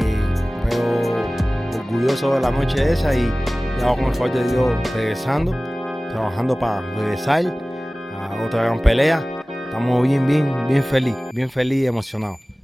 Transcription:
0.00 0.43 F1 loud
0.00 2.74 C3 medium
0.00 0.64 F3 loud
0.00 2.74 F3 medium
0.00 2.74 G#3 medium
0.00 0.64 C4 medium
0.00 5.49 D#4 medium
0.00 2.74 F4 medium
0.00 0.65 G4 medium
0.00 0.65 G#4 medium
0.00 0.65 D#5 loud
0.00 kick loud
0.00 closed hi-hat medium
0.36 shaker medium
0.55 0.67 G#1 medium
0.68 1.81 F3 loud
0.68 1.81 C4 medium
0.68 1.82 G4 medium
0.68 1.82 G#4 medium
0.68 1.82 D#5 loud
0.68 snare loud
0.68 snare medium
0.68 closed hi-hat medium
1.04 shaker medium
1.24 1.40 F1 medium
1.38 1.67 G#1 medium
1.38 kick loud
1.38 closed hi-hat medium
1.72 closed hi-hat medium
1.72 shaker medium
1.92 2.07 F3 medium
1.92 2.07 C4 medium
1.92 2.08 G4 medium
1.92 2.09 G#4 medium
1.92 2.09 D#5 loud
2.08 2.40 F3 medium
2.08 2.40 C4 medium
2.08 2.41 G4 medium
2.08 2.41 G#4 medium
2.08 2.41 D#5 medium
2.08 snare loud
2.08 snare medium
2.08 closed hi-hat medium
2.41 2.70 E1 medium
2.41 2.74 F3 medium
2.41 2.74 C4 medium
2.41 2.74 G4 medium
2.41 2.75 G#4 medium
2.41 2.75 D#5 medium
2.41 closed hi-hat medium
2.41 shaker medium
2.77 3.96 F1 loud
2.77 5.50 C#3 medium
2.77 3.89 F3 medium
2.77 5.50 G3 medium
2.77 5.50 A#3 medium
2.77 3.89 C#4 medium
2.77 5.50 G4 medium
2.77 3.90 G4 medium
2.77 3.90 A#4 medium
2.77 3.90 D#5 loud
2.77 closed hi-hat medium
3.12 shaker medium
3.47 snare loud
3.47 snare medium
3.47 closed hi-hat medium
3.79 shaker medium
3.96 4.12 G1 medium
3.96 4.12 F3 loud
3.96 4.12 C#4 medium
3.96 4.13 G4 medium
3.96 4.14 A#4 medium
3.96 4.14 D#5 loud
4.13 5.42 F3 loud
4.13 5.42 C#4 medium
4.13 5.43 G4 medium
4.13 5.43 A#4 medium
4.13 5.43 D#5 loud
4.13 closed hi-hat medium
4.34 muted upright bass stroke soft
4.48 4.77 A#1 medium
4.48 closed hi-hat medium
4.48 shaker medium
4.84 snare loud
4.84 snare medium
4.84 closed hi-hat medium
5.19 closed hi-hat medium
5.19 shaker medium
5.38 5.50 E1 medium
5.50 6.16 F3 medium
5.50 6.16 C4 medium
5.50 6.16 G4 medium
5.50 6.17 G#4 medium
5.50 6.17 D#5 medium
6.20 7.33 F3 medium
6.20 7.33 C4 medium
6.20 7.33 G4 medium
6.20 7.34 G#4 medium
6.20 7.34 D#5 medium
7.44 7.58 F3 medium
7.44 7.59 C4 medium
7.44 7.60 G4 medium
7.44 7.60 G#4 medium
7.44 7.61 D#5 loud
7.60 7.92 F3 medium
7.60 7.92 C4 medium
7.60 7.92 G4 medium
7.60 7.93 G#4 medium
7.60 7.93 D#5 medium
7.93 8.26 F3 medium
7.93 8.26 C4 medium
7.93 8.26 G4 medium
7.93 8.27 G#4 medium
7.93 8.27 D#5 medium
8.29 9.41 F3 medium
8.29 9.41 C#4 medium
8.29 9.41 G4 medium
8.29 9.42 A#4 medium
8.29 9.42 D#5 loud
9.48 9.64 F3 medium
9.48 9.64 C#4 medium
9.48 9.65 G4 medium
9.48 9.66 A#4 medium
9.48 9.66 D#5 loud
9.65 10.94 F3 medium
9.65 10.94 C#4 medium
9.65 10.94 G4 medium
9.65 10.95 A#4 medium
9.65 10.95 D#5 loud
11.02 11.31 F3 loud
11.02 11.31 C4 medium
11.02 11.31 G4 medium
11.02 11.31 G#4 medium
11.02 11.31 D#5 loud

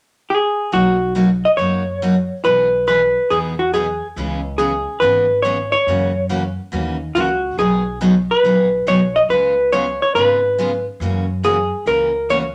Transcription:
0.30 0.73 G#4 medium
0.72 1.41 B1 medium
0.72 0.95 B2 medium
0.72 0.95 F#3 medium
0.72 0.96 A#3 medium
0.72 0.96 D#4 medium
0.72 0.96 F#4 medium
0.72 1.13 F#4 medium
1.15 1.27 B2 medium
1.15 1.28 F#3 medium
1.15 1.28 A#3 medium
1.15 1.28 D#4 medium
1.15 1.28 F#4 medium
1.45 1.50 D#5 medium
1.57 2.27 F#1 medium
1.57 1.82 B2 medium
1.57 1.82 F#3 medium
1.57 1.82 A#3 medium
1.57 1.82 D#4 medium
1.57 1.82 F#4 medium
1.57 2.44 C#5 loud
2.02 2.14 B2 medium
2.02 2.14 F#3 medium
2.02 2.14 A#3 medium
2.02 2.14 D#4 medium
2.02 2.14 F#4 medium
2.44 3.13 B1 medium
2.44 2.67 B2 medium
2.44 2.67 E3 medium
2.44 2.68 B3 medium
2.44 2.67 D#4 medium
2.44 2.68 G#4 medium
2.44 2.86 B4 medium
2.87 2.99 B2 medium
2.87 3.00 E3 medium
2.87 3.00 B3 medium
2.87 3.00 D#4 medium
2.87 3.00 G#4 medium
2.87 3.31 B4 medium
3.30 3.99 E2 medium
3.30 3.53 B2 medium
3.30 3.53 E3 medium
3.30 3.53 B3 medium
3.30 3.53 D#4 medium
3.30 3.38 G#4 medium
3.30 3.54 G#4 medium
3.59 3.73 F#4 medium
3.73 3.85 B2 medium
3.73 3.85 E3 medium
3.73 3.85 B3 medium
3.73 3.86 D#4 medium
3.73 4.07 G#4 medium
3.73 3.86 G#4 medium
4.16 4.84 C#2 medium
4.16 4.39 C#3 medium
4.16 4.40 E3 medium
4.16 4.40 B3 medium
4.16 4.40 C#4 medium
4.16 4.40 G#4 medium
4.58 4.70 C#3 medium
4.58 4.71 E3 medium
4.58 4.71 B3 medium
4.58 4.71 C#4 medium
4.58 4.98 G#4 medium
4.58 4.71 G#4 medium
5.00 5.70 G#1 medium
5.00 5.24 C#3 medium
5.00 5.24 E3 medium
5.00 5.24 B3 medium
5.00 5.25 C#4 medium
5.00 5.25 G#4 medium
5.00 5.40 B4 medium
5.42 5.56 C#3 medium
5.42 5.56 E3 medium
5.42 5.57 B3 medium
5.42 5.57 C#4 medium
5.42 5.57 G#4 medium
5.42 5.71 C#5 medium
5.72 6.25 C#5 medium
5.87 6.55 F#2 medium
5.87 6.10 C#3 medium
5.87 6.10 E3 medium
5.87 6.10 A#3 medium
5.87 6.11 C#4 medium
5.87 6.11 F#4 medium
6.29 6.42 C#3 medium
6.29 6.42 E3 medium
6.29 6.42 A#3 medium
6.29 6.42 C#4 medium
6.29 6.42 F#4 medium
6.72 7.09 D#2 medium
6.72 6.95 C#3 medium
6.72 6.95 E3 medium
6.72 6.96 A#3 medium
6.72 6.95 C#4 medium
6.72 6.95 F#4 medium
7.15 7.51 C#2 medium
7.15 7.27 C#3 medium
7.15 7.27 E3 medium
7.15 7.28 A#3 medium
7.15 7.28 C#4 medium
7.15 7.58 F#4 medium
7.15 7.28 F#4 medium
7.57 8.26 B1 medium
7.57 7.81 B2 medium
7.57 7.81 D#3 medium
7.57 7.81 F#3 medium
7.57 7.81 B3 medium
7.57 7.82 D#4 medium
7.57 7.98 G#4 medium
7.57 7.82 G#4 medium
8.01 8.13 B2 medium
8.01 8.13 D#3 medium
8.01 8.13 F#3 medium
8.01 8.13 B3 medium
8.01 8.13 D#4 medium
8.01 8.13 G#4 medium
8.31 8.88 B4 medium
8.43 8.80 A#1 medium
8.43 8.67 B2 medium
8.43 8.67 D#3 medium
8.43 8.67 F#3 medium
8.43 8.67 B3 medium
8.43 8.67 D#4 medium
8.43 8.67 G#4 medium
8.87 9.23 B1 medium
8.87 8.99 B2 medium
8.87 8.99 D#3 medium
8.87 8.99 F#3 medium
8.87 8.99 B3 medium
8.87 8.99 D#4 medium
8.87 8.99 G#4 medium
8.87 9.15 C#5 medium
9.16 9.21 D#5 loud
9.29 9.98 C#2 medium
9.29 9.53 C#3 medium
9.29 9.53 G#3 medium
9.29 9.53 B3 medium
9.29 9.53 F4 medium
9.29 9.53 G#4 medium
9.29 9.72 B4 medium
9.72 9.84 C#3 medium
9.72 9.84 G#3 medium
9.72 9.85 B3 medium
9.72 9.85 F4 medium
9.72 9.85 G#4 medium
9.72 10.01 C#5 loud
10.02 10.15 C#5 medium
10.15 10.83 G#1 medium
10.15 10.38 C#3 medium
10.15 10.38 G#3 medium
10.15 10.39 B3 medium
10.15 10.39 F4 medium
10.15 10.39 G#4 medium
10.15 10.83 B4 medium
10.58 10.70 C#3 medium
10.58 10.70 G#3 medium
10.58 10.70 B3 medium
10.58 10.71 F4 medium
10.58 10.71 G#4 medium
11.00 11.69 F#2 medium
11.00 11.24 C#3 medium
11.00 11.24 E3 medium
11.00 11.24 A#3 medium
11.00 11.25 C#4 medium
11.00 11.24 F#4 medium
11.44 11.56 C#3 medium
11.44 11.56 E3 medium
11.44 11.56 A#3 medium
11.44 11.56 C#4 medium
11.44 11.56 F#4 medium
11.44 11.87 G#4 medium
11.86 12.54 C#2 medium
11.86 12.09 C#3 medium
11.86 12.09 E3 medium
11.86 12.10 A#3 medium
11.86 12.10 C#4 medium
11.86 12.10 F#4 medium
11.86 12.31 A#4 medium
12.29 12.41 C#3 medium
12.29 12.41 E3 medium
12.29 12.42 A#3 medium
12.29 12.42 C#4 medium
12.29 12.42 F#4 medium
12.29 12.38 C#5 medium

